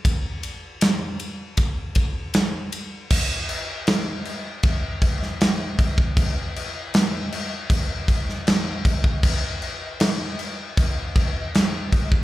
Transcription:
\new DrumStaff \with { instrumentName = "Drums" } \drummode { \time 4/4 \tempo 4 = 78 <bd cymr>8 cymr8 <cymr sn>8 cymr8 <bd cymr>8 <bd cymr>8 <cymr sn>8 cymr8 | <cymc bd>8 cymc8 <cymc sn>8 cymc8 <cymc bd>8 <cymc bd>16 sn16 <cymc sn>8 <cymc bd>16 bd16 | <cymc bd>8 cymc8 <cymc sn>8 cymc8 <cymc bd>8 <cymc bd>16 sn16 <cymc sn>8 <cymc bd>16 bd16 | <cymc bd>8 cymc8 <cymc sn>8 cymc8 <cymc bd>8 <cymc bd>8 <cymc sn>8 <cymc bd>16 bd16 | }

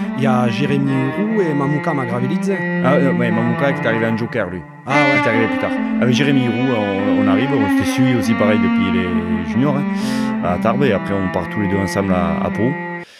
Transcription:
\new Staff \with { instrumentName = "Cello" } { \clef bass \time 6/8 \key f \major \tempo 4. = 48 a8 g8 ees8 f4 g8 | f4 e8 d8 r4 | \key c \major d'8 c'8 a8 b4 c'8 | cis'8 c'8 bes4 a8 g8 |
<c a>8 g8 e8 f8 g8 f8 | }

